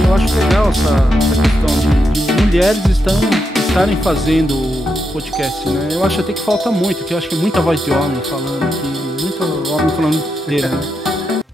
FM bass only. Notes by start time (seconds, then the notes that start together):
0.04 D2
0.27 D2
0.51 D2
0.74 D2
0.88 D2
1.35 D2
1.81 D2
3.09 E1
3.69 D2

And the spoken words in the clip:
eu acho legal essa, essa questão de, de mulheres estão, estarem fazendo podcast, né? Eu acho até que falta muito, que eu acho que é muita voz de homem falando aqui, muita homem falando besteira, né?